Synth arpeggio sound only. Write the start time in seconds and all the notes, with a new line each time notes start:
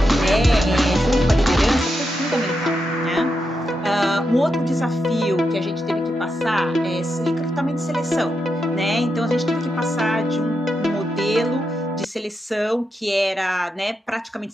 0.44 E4
0.96 B4
1.13 B4
1.30 E4
1.81 E4
2.32 B4
2.49 B4
2.66 E4
3.17 E4
3.68 B4
3.85 B4
4.02 E4
4.54 E4
5.05 B4
5.22 B4
5.39 E4
5.90 E4
6.41 B4
6.58 B4
6.75 E4
7.26 E4
7.95 B4
8.12 E4
8.46 B4
8.63 E4
9.31 B4
9.48 E4
9.82 B4
9.99 E4
10.67 B4
10.84 E4
11.18 B4
11.36 E4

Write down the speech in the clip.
né, é, junto com a liderança, foi fundamental, né? Uh, um outro desafio que a gente teve que passar é recrutamento e seleção né? Então a gente teve que passar de um, modelo de seleção que era, né, praticamente